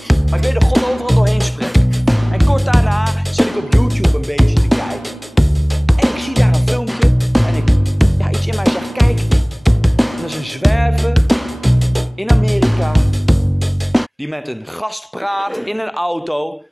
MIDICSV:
0, 0, Header, 1, 3, 480
1, 0, Start_track
1, 0, Tempo, 659341
1, 71, Time_signature, 4, 2, 24, 8
1, 10241, End_track
2, 0, Start_track
2, 0, Title_t, "Double bass"
2, 0, Program_c, 0, 43
2, 74, Note_on_c, 0, 38, 105
2, 489, Note_off_c, 0, 38, 0
2, 793, Note_on_c, 0, 35, 100
2, 1000, Note_off_c, 0, 35, 0
2, 1278, Note_on_c, 0, 35, 89
2, 1483, Note_off_c, 0, 35, 0
2, 1514, Note_on_c, 0, 33, 98
2, 1721, Note_off_c, 0, 33, 0
2, 1751, Note_on_c, 0, 31, 90
2, 1959, Note_off_c, 0, 31, 0
2, 1993, Note_on_c, 0, 30, 98
2, 2408, Note_off_c, 0, 30, 0
2, 2717, Note_on_c, 0, 33, 97
2, 2922, Note_off_c, 0, 33, 0
2, 3198, Note_on_c, 0, 33, 96
2, 3403, Note_off_c, 0, 33, 0
2, 3914, Note_on_c, 0, 38, 106
2, 4329, Note_off_c, 0, 38, 0
2, 4634, Note_on_c, 0, 35, 101
2, 4841, Note_off_c, 0, 35, 0
2, 5118, Note_on_c, 0, 35, 92
2, 5323, Note_off_c, 0, 35, 0
2, 5354, Note_on_c, 0, 33, 99
2, 5561, Note_off_c, 0, 33, 0
2, 5591, Note_on_c, 0, 31, 94
2, 5799, Note_off_c, 0, 31, 0
2, 5833, Note_on_c, 0, 30, 99
2, 6248, Note_off_c, 0, 30, 0
2, 6556, Note_on_c, 0, 33, 95
2, 6762, Note_off_c, 0, 33, 0
2, 7038, Note_on_c, 0, 33, 97
2, 7243, Note_off_c, 0, 33, 0
2, 7753, Note_on_c, 0, 38, 105
2, 8169, Note_off_c, 0, 38, 0
2, 8474, Note_on_c, 0, 35, 99
2, 8681, Note_off_c, 0, 35, 0
2, 8958, Note_on_c, 0, 35, 92
2, 9163, Note_off_c, 0, 35, 0
2, 9194, Note_on_c, 0, 33, 95
2, 9401, Note_off_c, 0, 33, 0
2, 9431, Note_on_c, 0, 31, 88
2, 9639, Note_off_c, 0, 31, 0
2, 9673, Note_on_c, 0, 30, 102
2, 10089, Note_off_c, 0, 30, 0
2, 10241, End_track
3, 0, Start_track
3, 0, Title_t, "Drums"
3, 71, Note_on_c, 9, 42, 89
3, 72, Note_on_c, 9, 36, 112
3, 144, Note_off_c, 9, 42, 0
3, 145, Note_off_c, 9, 36, 0
3, 202, Note_on_c, 9, 42, 35
3, 275, Note_off_c, 9, 42, 0
3, 313, Note_on_c, 9, 42, 71
3, 386, Note_off_c, 9, 42, 0
3, 447, Note_on_c, 9, 36, 90
3, 451, Note_on_c, 9, 42, 56
3, 520, Note_off_c, 9, 36, 0
3, 524, Note_off_c, 9, 42, 0
3, 546, Note_on_c, 9, 42, 102
3, 553, Note_on_c, 9, 40, 89
3, 555, Note_on_c, 9, 38, 109
3, 619, Note_off_c, 9, 42, 0
3, 626, Note_off_c, 9, 40, 0
3, 628, Note_off_c, 9, 38, 0
3, 791, Note_on_c, 9, 42, 85
3, 864, Note_off_c, 9, 42, 0
3, 922, Note_on_c, 9, 42, 56
3, 995, Note_off_c, 9, 42, 0
3, 1021, Note_on_c, 9, 42, 86
3, 1094, Note_off_c, 9, 42, 0
3, 1170, Note_on_c, 9, 38, 36
3, 1243, Note_off_c, 9, 38, 0
3, 1269, Note_on_c, 9, 42, 78
3, 1277, Note_on_c, 9, 36, 88
3, 1342, Note_off_c, 9, 42, 0
3, 1349, Note_off_c, 9, 36, 0
3, 1405, Note_on_c, 9, 42, 60
3, 1478, Note_off_c, 9, 42, 0
3, 1510, Note_on_c, 9, 42, 85
3, 1511, Note_on_c, 9, 40, 94
3, 1513, Note_on_c, 9, 38, 123
3, 1583, Note_off_c, 9, 42, 0
3, 1584, Note_off_c, 9, 40, 0
3, 1586, Note_off_c, 9, 38, 0
3, 1750, Note_on_c, 9, 36, 97
3, 1754, Note_on_c, 9, 42, 72
3, 1823, Note_off_c, 9, 36, 0
3, 1827, Note_off_c, 9, 42, 0
3, 1880, Note_on_c, 9, 42, 47
3, 1953, Note_off_c, 9, 42, 0
3, 1990, Note_on_c, 9, 42, 91
3, 1992, Note_on_c, 9, 36, 118
3, 2063, Note_off_c, 9, 42, 0
3, 2065, Note_off_c, 9, 36, 0
3, 2120, Note_on_c, 9, 42, 35
3, 2193, Note_off_c, 9, 42, 0
3, 2230, Note_on_c, 9, 42, 69
3, 2303, Note_off_c, 9, 42, 0
3, 2368, Note_on_c, 9, 42, 57
3, 2441, Note_off_c, 9, 42, 0
3, 2463, Note_on_c, 9, 42, 100
3, 2471, Note_on_c, 9, 40, 87
3, 2473, Note_on_c, 9, 38, 108
3, 2536, Note_off_c, 9, 42, 0
3, 2543, Note_off_c, 9, 40, 0
3, 2546, Note_off_c, 9, 38, 0
3, 2710, Note_on_c, 9, 42, 88
3, 2715, Note_on_c, 9, 36, 93
3, 2782, Note_off_c, 9, 42, 0
3, 2788, Note_off_c, 9, 36, 0
3, 2840, Note_on_c, 9, 42, 56
3, 2913, Note_off_c, 9, 42, 0
3, 2941, Note_on_c, 9, 42, 87
3, 2947, Note_on_c, 9, 36, 94
3, 3013, Note_off_c, 9, 42, 0
3, 3020, Note_off_c, 9, 36, 0
3, 3083, Note_on_c, 9, 42, 37
3, 3155, Note_off_c, 9, 42, 0
3, 3190, Note_on_c, 9, 42, 79
3, 3197, Note_on_c, 9, 36, 88
3, 3262, Note_off_c, 9, 42, 0
3, 3270, Note_off_c, 9, 36, 0
3, 3324, Note_on_c, 9, 36, 97
3, 3326, Note_on_c, 9, 42, 61
3, 3397, Note_off_c, 9, 36, 0
3, 3399, Note_off_c, 9, 42, 0
3, 3431, Note_on_c, 9, 42, 87
3, 3432, Note_on_c, 9, 40, 96
3, 3434, Note_on_c, 9, 38, 117
3, 3504, Note_off_c, 9, 40, 0
3, 3504, Note_off_c, 9, 42, 0
3, 3507, Note_off_c, 9, 38, 0
3, 3570, Note_on_c, 9, 42, 38
3, 3642, Note_off_c, 9, 42, 0
3, 3674, Note_on_c, 9, 42, 72
3, 3747, Note_off_c, 9, 42, 0
3, 3800, Note_on_c, 9, 42, 48
3, 3873, Note_off_c, 9, 42, 0
3, 3911, Note_on_c, 9, 42, 91
3, 3912, Note_on_c, 9, 36, 114
3, 3984, Note_off_c, 9, 42, 0
3, 3985, Note_off_c, 9, 36, 0
3, 4042, Note_on_c, 9, 42, 35
3, 4115, Note_off_c, 9, 42, 0
3, 4151, Note_on_c, 9, 42, 70
3, 4224, Note_off_c, 9, 42, 0
3, 4287, Note_on_c, 9, 36, 87
3, 4289, Note_on_c, 9, 42, 58
3, 4359, Note_off_c, 9, 36, 0
3, 4361, Note_off_c, 9, 42, 0
3, 4383, Note_on_c, 9, 42, 103
3, 4390, Note_on_c, 9, 40, 87
3, 4393, Note_on_c, 9, 38, 109
3, 4456, Note_off_c, 9, 42, 0
3, 4463, Note_off_c, 9, 40, 0
3, 4465, Note_off_c, 9, 38, 0
3, 4520, Note_on_c, 9, 42, 36
3, 4593, Note_off_c, 9, 42, 0
3, 4629, Note_on_c, 9, 42, 90
3, 4702, Note_off_c, 9, 42, 0
3, 4760, Note_on_c, 9, 42, 55
3, 4833, Note_off_c, 9, 42, 0
3, 4861, Note_on_c, 9, 42, 88
3, 4933, Note_off_c, 9, 42, 0
3, 5003, Note_on_c, 9, 42, 35
3, 5008, Note_on_c, 9, 38, 36
3, 5075, Note_off_c, 9, 42, 0
3, 5081, Note_off_c, 9, 38, 0
3, 5108, Note_on_c, 9, 42, 82
3, 5116, Note_on_c, 9, 36, 85
3, 5181, Note_off_c, 9, 42, 0
3, 5189, Note_off_c, 9, 36, 0
3, 5245, Note_on_c, 9, 42, 61
3, 5318, Note_off_c, 9, 42, 0
3, 5350, Note_on_c, 9, 42, 84
3, 5351, Note_on_c, 9, 40, 96
3, 5353, Note_on_c, 9, 38, 118
3, 5423, Note_off_c, 9, 42, 0
3, 5424, Note_off_c, 9, 40, 0
3, 5426, Note_off_c, 9, 38, 0
3, 5489, Note_on_c, 9, 42, 38
3, 5561, Note_off_c, 9, 42, 0
3, 5590, Note_on_c, 9, 36, 97
3, 5593, Note_on_c, 9, 42, 71
3, 5662, Note_off_c, 9, 36, 0
3, 5666, Note_off_c, 9, 42, 0
3, 5719, Note_on_c, 9, 42, 48
3, 5792, Note_off_c, 9, 42, 0
3, 5829, Note_on_c, 9, 42, 90
3, 5831, Note_on_c, 9, 36, 113
3, 5902, Note_off_c, 9, 42, 0
3, 5904, Note_off_c, 9, 36, 0
3, 6070, Note_on_c, 9, 42, 71
3, 6143, Note_off_c, 9, 42, 0
3, 6208, Note_on_c, 9, 42, 58
3, 6281, Note_off_c, 9, 42, 0
3, 6302, Note_on_c, 9, 42, 103
3, 6309, Note_on_c, 9, 40, 90
3, 6312, Note_on_c, 9, 38, 107
3, 6375, Note_off_c, 9, 42, 0
3, 6382, Note_off_c, 9, 40, 0
3, 6385, Note_off_c, 9, 38, 0
3, 6440, Note_on_c, 9, 42, 36
3, 6513, Note_off_c, 9, 42, 0
3, 6549, Note_on_c, 9, 42, 87
3, 6555, Note_on_c, 9, 36, 95
3, 6622, Note_off_c, 9, 42, 0
3, 6628, Note_off_c, 9, 36, 0
3, 6679, Note_on_c, 9, 42, 57
3, 6752, Note_off_c, 9, 42, 0
3, 6780, Note_on_c, 9, 42, 87
3, 6787, Note_on_c, 9, 36, 99
3, 6853, Note_off_c, 9, 42, 0
3, 6860, Note_off_c, 9, 36, 0
3, 6923, Note_on_c, 9, 42, 36
3, 6996, Note_off_c, 9, 42, 0
3, 7029, Note_on_c, 9, 42, 81
3, 7036, Note_on_c, 9, 36, 87
3, 7102, Note_off_c, 9, 42, 0
3, 7109, Note_off_c, 9, 36, 0
3, 7164, Note_on_c, 9, 36, 99
3, 7165, Note_on_c, 9, 42, 62
3, 7237, Note_off_c, 9, 36, 0
3, 7238, Note_off_c, 9, 42, 0
3, 7270, Note_on_c, 9, 42, 86
3, 7271, Note_on_c, 9, 40, 96
3, 7273, Note_on_c, 9, 38, 119
3, 7343, Note_off_c, 9, 42, 0
3, 7344, Note_off_c, 9, 40, 0
3, 7346, Note_off_c, 9, 38, 0
3, 7409, Note_on_c, 9, 42, 38
3, 7482, Note_off_c, 9, 42, 0
3, 7513, Note_on_c, 9, 42, 73
3, 7586, Note_off_c, 9, 42, 0
3, 7640, Note_on_c, 9, 42, 47
3, 7713, Note_off_c, 9, 42, 0
3, 7750, Note_on_c, 9, 42, 92
3, 7752, Note_on_c, 9, 36, 113
3, 7823, Note_off_c, 9, 42, 0
3, 7825, Note_off_c, 9, 36, 0
3, 7992, Note_on_c, 9, 42, 72
3, 8065, Note_off_c, 9, 42, 0
3, 8127, Note_on_c, 9, 36, 89
3, 8129, Note_on_c, 9, 42, 58
3, 8199, Note_off_c, 9, 36, 0
3, 8202, Note_off_c, 9, 42, 0
3, 8224, Note_on_c, 9, 42, 99
3, 8231, Note_on_c, 9, 40, 85
3, 8234, Note_on_c, 9, 38, 109
3, 8297, Note_off_c, 9, 42, 0
3, 8304, Note_off_c, 9, 40, 0
3, 8306, Note_off_c, 9, 38, 0
3, 8361, Note_on_c, 9, 42, 37
3, 8434, Note_off_c, 9, 42, 0
3, 8470, Note_on_c, 9, 42, 87
3, 8542, Note_off_c, 9, 42, 0
3, 8600, Note_on_c, 9, 42, 57
3, 8673, Note_off_c, 9, 42, 0
3, 8701, Note_on_c, 9, 42, 87
3, 8774, Note_off_c, 9, 42, 0
3, 8949, Note_on_c, 9, 42, 77
3, 8956, Note_on_c, 9, 36, 86
3, 9022, Note_off_c, 9, 42, 0
3, 9029, Note_off_c, 9, 36, 0
3, 9085, Note_on_c, 9, 42, 63
3, 9158, Note_off_c, 9, 42, 0
3, 9190, Note_on_c, 9, 42, 87
3, 9191, Note_on_c, 9, 40, 98
3, 9193, Note_on_c, 9, 38, 118
3, 9263, Note_off_c, 9, 42, 0
3, 9264, Note_off_c, 9, 40, 0
3, 9266, Note_off_c, 9, 38, 0
3, 9330, Note_on_c, 9, 42, 36
3, 9403, Note_off_c, 9, 42, 0
3, 9430, Note_on_c, 9, 36, 95
3, 9433, Note_on_c, 9, 42, 72
3, 9502, Note_off_c, 9, 36, 0
3, 9506, Note_off_c, 9, 42, 0
3, 9560, Note_on_c, 9, 42, 48
3, 9633, Note_off_c, 9, 42, 0
3, 9670, Note_on_c, 9, 42, 94
3, 9672, Note_on_c, 9, 36, 114
3, 9743, Note_off_c, 9, 42, 0
3, 9744, Note_off_c, 9, 36, 0
3, 9911, Note_on_c, 9, 42, 73
3, 9984, Note_off_c, 9, 42, 0
3, 10049, Note_on_c, 9, 42, 58
3, 10121, Note_off_c, 9, 42, 0
3, 10152, Note_on_c, 9, 40, 88
3, 10154, Note_on_c, 9, 38, 111
3, 10225, Note_off_c, 9, 40, 0
3, 10227, Note_off_c, 9, 38, 0
3, 10241, End_track
0, 0, End_of_file